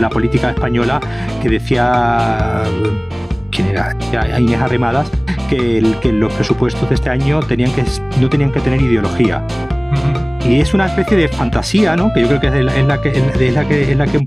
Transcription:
Already playing: alto saxophone F4
0.11 fingered electric bass C2, alto saxophone A4, cross-stick
0.35 clean electric guitar A3 C4 E4 A4, alto saxophone A#4, closed hi-hat
0.57 fingered electric bass A1, alto saxophone A4, kick
0.80 clean electric guitar A3 C4 E4 A4, cross-stick, closed hi-hat
0.84 alto saxophone G4
1.02 fingered electric bass A1, alto saxophone F4, cross-stick
1.27 clean electric guitar A3 C4 E4 A4, alto saxophone E4, cross-stick, closed hi-hat
1.48 fingered electric bass A#1, kick
1.72 clean electric guitar F3 A#3 D4 A4, closed hi-hat
1.94 fingered electric bass A1, alto saxophone G4, cross-stick
2.19 clean electric guitar F3 A#3 D4 A4, closed hi-hat
2.39 fingered electric bass F2, alto saxophone A4, kick
2.63 clean electric guitar F3 A#3 D4 A4, alto saxophone A#4, closed hi-hat
2.85 fingered electric bass F1, cross-stick
3.10 clean electric guitar F3 A#3 D4 A4, alto saxophone F4, open hi-hat
3.31 fingered electric bass G1, kick, hi-hat pedal
3.55 clean electric guitar F3 A#3 D4 G4, closed hi-hat
3.77 fingered electric bass A#1, alto saxophone G4, cross-stick
4.00 clean electric guitar F3 A#3 D4 G4, closed hi-hat
4.22 fingered electric bass D2, alto saxophone A4, kick
4.46 clean electric guitar F3 A#3 D4 G4, alto saxophone A#4, closed hi-hat
4.67 fingered electric bass G1, cross-stick
4.91 clean electric guitar F3 A#3 D4 G4, alto saxophone G4, open hi-hat
5.13 fingered electric bass C2, kick, hi-hat pedal
5.37 clean electric guitar G3 A#3 E4 G4, closed hi-hat
5.59 fingered electric bass G1, cross-stick
5.82 clean electric guitar G3 A#3 E4 G4, alto saxophone A#4, closed hi-hat
6.03 fingered electric bass G1, alto saxophone C5, kick
6.29 clean electric guitar G3 A#3 E4 G4, closed hi-hat
6.47 alto saxophone G4, cross-stick
6.51 fingered electric bass A#1
6.64 alto saxophone A#4
6.73 clean electric guitar G3 A#3 E4 G4, closed hi-hat
6.95 fingered electric bass C2, kick
7.19 clean electric guitar F3 A#3 C4 G4, closed hi-hat
7.42 fingered electric bass A1, cross-stick
7.66 clean electric guitar F3 A#3 C4 G4, alto saxophone G4, closed hi-hat
7.87 fingered electric bass G1, kick
8.11 clean electric guitar F3 A#3 C4 G4, closed hi-hat
8.32 fingered electric bass A#1, alto saxophone A4, cross-stick
8.49 alto saxophone A#4
8.57 fingered electric bass C2, clean electric guitar F3 A#3 C4 G4, cross-stick, open hi-hat
8.65 alto saxophone C5
8.79 fingered electric bass F1, alto saxophone A4, kick, hi-hat pedal
8.96 alto saxophone G4
9.03 clean electric guitar F3 C4 E4 A4, closed hi-hat
9.12 alto saxophone F4
9.24 fingered electric bass A1, alto saxophone E4, cross-stick
9.49 clean electric guitar F3 C4 E4 A4, alto saxophone G4, closed hi-hat
9.70 fingered electric bass C2, alto saxophone F4, kick
9.95 clean electric guitar F3 C4 E4 A4, closed hi-hat
10.15 fingered electric bass C2, cross-stick
10.40 clean electric guitar F3 C4 E4 A4, alto saxophone E4, closed hi-hat
10.62 fingered electric bass D2, alto saxophone C5, kick
10.86 clean electric guitar A3 C4 F4 A4, alto saxophone F5, closed hi-hat
11.08 fingered electric bass C2, alto saxophone D5, cross-stick
11.22 alto saxophone C5
11.32 clean electric guitar A3 C4 F4 A4, closed hi-hat
11.53 fingered electric bass A1, kick
11.77 clean electric guitar A3 C4 F4 A4, alto saxophone D5, closed hi-hat
11.98 fingered electric bass A#1, alto saxophone E5, cross-stick
12.22 clean electric guitar A3 C4 F4 A4, cross-stick, closed hi-hat
12.35 alto saxophone F5
12.44 fingered electric bass C2, alto saxophone D5, kick
12.67 clean electric guitar G3 C4 E4 A#4, closed hi-hat
12.90 fingered electric bass A1, cross-stick
13.14 clean electric guitar G3 C4 E4 A#4, alto saxophone C5, closed hi-hat
13.35 fingered electric bass G1, kick, snare
13.47 snare
13.60 clean electric guitar G3 C4 E4 A#4, alto saxophone A#4
13.71 snare
13.81 fingered electric bass A#1, alto saxophone D5, snare
14.06 clean electric guitar G3 C4 E4 A#4, snare
14.16 snare

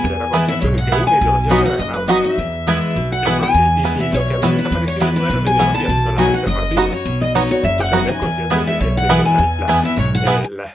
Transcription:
Already playing: fiddle G#5, steel-string acoustic guitar G#5
0.04 upright bass E2, steel-string acoustic guitar E2
0.33 steel-string acoustic guitar E3 G#3 B3 E4, mandolin B3 E4 B4 G#5, five-string banjo B3 E4
0.48 steel-string acoustic guitar B3 E4 E5, fiddle E5
0.61 upright bass B1, steel-string acoustic guitar G#2 C#5, fiddle C#5
0.78 steel-string acoustic guitar F#5, fiddle F#5
0.92 steel-string acoustic guitar A2, mandolin B3 E4 B4 G#5, five-string banjo B3 E4
1.07 steel-string acoustic guitar G#5, fiddle G#5
1.21 upright bass B1, steel-string acoustic guitar B2
1.49 steel-string acoustic guitar F#3 B3 D#4 F#4, mandolin B3 F#4 D#5 B5, five-string banjo B3 D#4 F#4
1.65 steel-string acoustic guitar D#4 F#4 F#5, fiddle F#5
1.79 upright bass F#1, steel-string acoustic guitar F#2 D#5, fiddle D#5
1.94 steel-string acoustic guitar B4, fiddle B4
2.08 steel-string acoustic guitar F#3 B3 D#4 F#4 D#5, mandolin B3 F#4 D#5 B5, five-string banjo B3 D#4 F#4, fiddle D#5
2.23 steel-string acoustic guitar D#4 F#4 E5, fiddle E5
2.38 upright bass E2, steel-string acoustic guitar E2
2.67 steel-string acoustic guitar E3 G#3 B3 E4, mandolin B3 E4 B4 G#5, five-string banjo B3 E4
2.96 upright bass B1, steel-string acoustic guitar B2
3.12 steel-string acoustic guitar F#5, fiddle F#5
3.25 steel-string acoustic guitar E3 G#3 B3 E4, mandolin B3 E4 B4 G#5, five-string banjo B3 E4
3.41 steel-string acoustic guitar B3 E4 G#5, fiddle G#5
3.54 upright bass E2, steel-string acoustic guitar E2
3.83 steel-string acoustic guitar E3 G#3 B3 E4, five-string banjo B3 E4
3.99 steel-string acoustic guitar B3 E4 E5, fiddle E5
4.12 upright bass B1, steel-string acoustic guitar B2 C#5, fiddle C#5
4.42 steel-string acoustic guitar E3 G#3 B3 E4, five-string banjo B3 E4
4.58 steel-string acoustic guitar B3 E4 B4, fiddle B4
4.71 upright bass E2, steel-string acoustic guitar E2
4.88 fiddle C#5, steel-string acoustic guitar C#5
5.00 steel-string acoustic guitar E3 G#3 B3 E4 B4, five-string banjo B3 E4, fiddle B4
5.16 steel-string acoustic guitar B3 E4 B4, fiddle B4
5.30 upright bass B1, steel-string acoustic guitar B2
5.46 steel-string acoustic guitar G#5, fiddle G#5
5.59 steel-string acoustic guitar E3 G#3 B3 E4, five-string banjo B3 E4
5.74 steel-string acoustic guitar B3 E4 A5, fiddle A5
5.88 upright bass B1, steel-string acoustic guitar B2
6.18 steel-string acoustic guitar F#3 B3 D#4 F#4 G#5, five-string banjo B3 D#4 F#4, fiddle G#5
6.34 steel-string acoustic guitar D#4 F#4 F#5, fiddle F#5
6.47 upright bass F#1, steel-string acoustic guitar F#2 D#5, fiddle D#5
6.76 steel-string acoustic guitar F#3 B3 D#4 F#4, five-string banjo B3 D#4 F#4
6.92 steel-string acoustic guitar D#4 F#4 C#5, fiddle C#5
7.05 upright bass B1, steel-string acoustic guitar B2
7.21 steel-string acoustic guitar D#5, fiddle D#5
7.34 steel-string acoustic guitar F#3 B3 D#4 F#4 C#5, five-string banjo B3 D#4 F#4, fiddle C#5
7.51 steel-string acoustic guitar D#4 F#4 C#5, fiddle C#5
7.64 upright bass F#1, steel-string acoustic guitar F#2 E5, fiddle E5
7.80 steel-string acoustic guitar F#5, fiddle F#5
7.92 steel-string acoustic guitar F#3 B3 D#4 F#4, five-string banjo B3 D#4 F#4
8.08 steel-string acoustic guitar D#4 F#4 G#5, fiddle G#5
8.21 upright bass E2, steel-string acoustic guitar E2
8.50 steel-string acoustic guitar E3 G#3 B3 E4, mandolin B3 E4 B4 G#5, five-string banjo B3 E4
8.67 steel-string acoustic guitar E5, fiddle E5
8.80 upright bass B1, steel-string acoustic guitar B2 C#5, fiddle C#5
8.97 fiddle F#5, steel-string acoustic guitar F#5
9.09 steel-string acoustic guitar E3 G#3 B3 E4, mandolin B3 E4 B4 G#5, five-string banjo B3 E4
9.25 steel-string acoustic guitar G#5, fiddle G#5
9.39 steel-string acoustic guitar E2, upright bass E2
9.68 steel-string acoustic guitar E3 G#3 B3 E4, mandolin B3 E4 B4 G#5, five-string banjo B3 E4
9.83 steel-string acoustic guitar B3 E4 E5, fiddle E5
9.97 upright bass B1, steel-string acoustic guitar G#2 C#5, fiddle C#5
10.14 fiddle F#5, steel-string acoustic guitar F#5
10.25 steel-string acoustic guitar A2, mandolin B3 E4 B4 G#5, five-string banjo B3 E4
10.44 fiddle G#5, steel-string acoustic guitar G#5

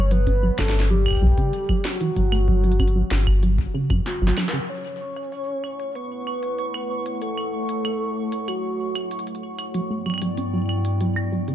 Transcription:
Already playing: sub bass G1, acid bass F#3, soft synth lead C#5
0.11 acid bass F#3, soft synth lead B4, closed hi-hat
0.27 acid bass C#4, kick, closed hi-hat
0.43 acid bass F#3
0.58 sub bass G1, soft synth lead A4, kick, snare, claves
0.69 snare
0.74 closed hi-hat
0.80 snare
0.90 acid bass F#3, soft synth lead G4
1.06 kick, claves
1.08 claves
1.11 kick, claves
1.15 kick, claves
1.17 claves
1.22 sub bass B1, acid bass F#3, kick
1.27 kick
1.32 kick
1.37 acid bass C#3, kick, closed hi-hat
1.53 closed hi-hat
1.69 acid bass F#3, kick, claves
1.85 soft synth lead F#4, snare
2.01 acid bass E3, closed hi-hat
2.16 sub bass G1, acid bass F#3, kick, closed hi-hat
2.32 acid bass A3, claves
2.48 acid bass F#3, kick
2.64 acid bass F#3, closed hi-hat
2.72 closed hi-hat
2.80 acid bass C#4, kick, closed hi-hat, claves
2.88 closed hi-hat
2.95 acid bass F#3
3.11 sub bass G1, snare
3.27 kick, claves
3.43 acid bass F#3, closed hi-hat
3.59 kick
3.74 acid bass C#3
3.90 acid bass F#2, kick, closed hi-hat, claves
4.06 snare, closed hi-hat
4.22 sub bass G1, acid bass F#3
4.27 snare
4.37 acid bass F#3, snare, claves
4.48 snare
4.53 acid bass C#3, closed hi-hat
4.69 ambient pad A3 E4 C#5 F#5, soft synth lead C#5, synth texture C#6, closed hi-hat
5.16 closed hi-hat, claves
5.32 closed hi-hat
5.64 claves
5.80 closed hi-hat
5.95 soft synth lead B4, closed hi-hat
6.27 claves
6.43 closed hi-hat
6.58 closed hi-hat
6.74 claves
7.06 closed hi-hat
7.22 soft synth lead A4, closed hi-hat
7.38 claves
7.69 closed hi-hat
7.85 closed hi-hat, claves
8.32 closed hi-hat
8.48 soft synth lead F#4, closed hi-hat, claves
8.95 closed hi-hat, claves
9.11 closed hi-hat
9.19 closed hi-hat
9.27 closed hi-hat
9.35 closed hi-hat
9.59 closed hi-hat, claves
9.74 ambient pad G2 B3 E4 D5 G5, acid bass F#3, closed hi-hat
9.90 acid bass A3
10.06 acid bass F#3, claves
10.10 claves
10.14 claves
10.18 acid bass F#3, closed hi-hat, claves
10.37 acid bass C#4, closed hi-hat
10.53 acid bass F#3
10.69 claves
10.85 closed hi-hat
11.01 acid bass F#3, closed hi-hat
11.16 claves
11.32 acid bass F#3
11.48 acid bass C#3, closed hi-hat

